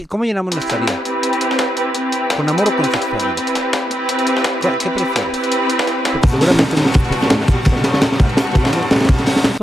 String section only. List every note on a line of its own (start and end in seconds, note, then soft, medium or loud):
0.51 1.03 C4 medium
0.51 1.03 E4 medium
0.51 1.03 G4 medium
0.51 1.03 B4 medium
1.05 1.75 C4 medium
1.05 1.75 E4 medium
1.05 1.75 G4 medium
1.05 1.75 B4 loud
1.76 1.92 C4 medium
1.76 1.92 E4 medium
1.76 1.92 G4 medium
1.76 1.92 B4 medium
1.95 2.46 C4 medium
1.95 2.46 E4 medium
1.95 2.46 G4 medium
1.95 2.46 B4 medium
2.48 3.18 C4 medium
2.48 3.18 E4 medium
2.48 3.18 G4 medium
2.48 3.18 B4 loud
3.19 3.35 C4 medium
3.19 3.35 E4 medium
3.19 3.35 G4 medium
3.19 3.35 B4 medium
3.37 3.89 C4 medium
3.37 3.89 E4 medium
3.37 3.89 G4 medium
3.37 3.89 B4 medium
3.91 4.60 C4 medium
3.91 4.60 E4 medium
3.91 4.61 G4 medium
3.91 4.60 B4 loud
4.62 4.78 C4 medium
4.62 4.77 E4 medium
4.62 4.78 G4 medium
4.62 4.78 B4 medium
4.80 5.32 C4 medium
4.80 5.32 E4 medium
4.80 5.32 G4 medium
4.80 5.32 B4 medium
5.34 6.03 C4 medium
5.34 6.03 E4 medium
5.34 6.03 G4 medium
5.34 6.03 B4 loud
6.05 6.20 C4 medium
6.05 6.20 E4 medium
6.05 6.20 G4 medium
6.05 6.20 B4 medium
6.23 6.75 G3 medium
6.23 6.75 B3 medium
6.23 6.75 D4 medium
6.23 6.75 F#4 medium
6.77 7.46 G3 medium
6.77 7.46 B3 medium
6.77 7.46 D4 medium
6.77 7.46 F#4 loud
7.48 7.63 G3 medium
7.48 7.63 B3 medium
7.48 7.63 D4 medium
7.48 7.63 F#4 medium
7.66 8.18 G3 medium
7.66 8.18 B3 medium
7.66 8.18 D4 medium
7.66 8.18 F#4 medium
8.20 8.89 G3 medium
8.20 8.89 B3 medium
8.20 8.89 D4 medium
8.20 8.89 F#4 loud
8.91 9.06 G3 medium
8.91 9.06 B3 medium
8.91 9.06 D4 medium
8.91 9.06 F#4 medium
9.09 9.58 G3 medium
9.09 9.58 B3 medium
9.09 9.58 D4 medium
9.09 9.58 F#4 medium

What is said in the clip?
cómo llenamos nuestra vida? ¿Con amor o con sexualidad? ¿qué prefieres? Porque seguramente muchos prefieren la sexualidad antes que el amor. Es